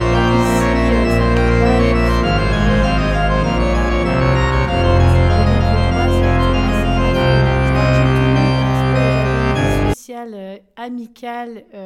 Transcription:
Already playing: A#1 A#2
0.00 C5
0.14 A#3 G5
0.30 C5
0.45 C4 E5
0.60 C#5
0.75 E5
0.91 C5
1.04 A#1 A#2 E5
1.20 C5
1.36 A#3 G5
1.51 C5
1.64 C4 E5
1.79 C#5
1.95 E5
2.08 C5
2.23 G#1 G#2 F5
2.38 C5
2.52 G#3 G#5
2.69 C5
2.83 C4 F5
2.98 D#5
3.13 F5
3.29 C5
3.43 A#1 A#2 F5
3.60 C#5
3.74 G#5
3.90 C#5
4.05 C2 C3 E5
4.20 C#5
4.35 A#5
4.52 C#5
4.68 F1 F2 F5
4.83 C5
5.00 C3 G#5
5.14 C5
5.29 G#3 F5
5.46 D#5
5.60 F5
5.76 C5
5.91 F1 F2 F5
6.07 C5
6.22 C3 G#5
6.39 C5
6.53 G#3 F5
6.68 D#5
6.84 F5
6.98 C5
7.14 C2 C3 G5
7.45 G4
7.75 C4 D#5
8.05 G4
8.35 G3 G5
8.65 G4
8.95 C4 D#5
9.25 G4
9.55 G1 G2 G#5
9.85 G#4

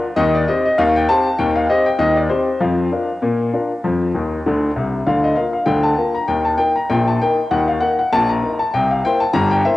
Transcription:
0.16 D#2 D#3 D#5
0.35 D5
0.48 C4 G4 C5 D#5
0.65 D#5
0.78 D#2 D#3 F5
0.96 G5
1.09 C4 G4 C5 A5
1.39 D#2 D#3 G5
1.56 F5
1.70 C4 G4 C5 D#5
1.86 G5
1.99 D#2 D#3 D#5
2.16 D5
2.29 C4 G4 C5
2.60 F2 F3 F5
2.92 D4 F4 A#4
3.22 A#2 A#3
3.53 D4 F4 A#4
3.84 F2 F3
4.14 D#2 D#3
4.46 D2 D3
4.76 C2 C3
5.07 D2 D3 F5
5.24 D#5
5.36 A#3 F4 A#4 F5
5.53 F5
5.66 D2 D3 G5
5.83 A5
5.97 A#3 F4 A#4
6.15 A#5
6.28 D#2 D#3 G5
6.45 A5
6.58 A#3 D#4 A#4 G5
6.76 A#5
6.90 A#1 A#2 G5
7.08 A5
7.22 A#3 D#4 A#4 G5
7.51 D#2 D#3 F#5
7.68 F5
7.81 A#3 D#4 A#4 F#5
7.99 F#5
8.13 A#1 A#2 A5
8.29 A#5
8.43 A#3 D#4 A#4
8.59 A5
8.74 C2 C3 G5
8.91 F5
9.05 A#3 E4 C5 G5
9.20 A5
9.33 G1 G2 A#5
9.51 G5
9.65 A#3 E4 C5 E5

